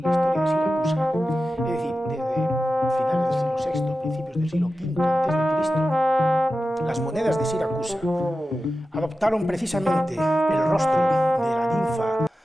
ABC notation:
X:1
M:4/4
L:1/16
Q:"Swing 16ths" 1/4=98
K:Cdor
V:1 name="Trombone"
C2 E4 C B,3 B,4 C2- | C12 z4 | C2 E4 C4 B,4 A,2- | A,3 G, F,4 z8 |
C2 E4 C4 B,4 A,2 |]
V:2 name="Clean electric guitar" clef=bass
F,2 E,2 G, E,2 F, E,2 C,2 z C,2 E, | C,2 C,2 F, D,2 z D,2 D,2 E, F,2 D, | F,2 E,2 G, E,2 z E,2 C,2 E, C,2 E, | C,2 C,2 F, D,2 C, D,2 D,2 z F,2 D, |
F,2 E,2 G, E,2 F, E,2 z2 E, C,2 E, |]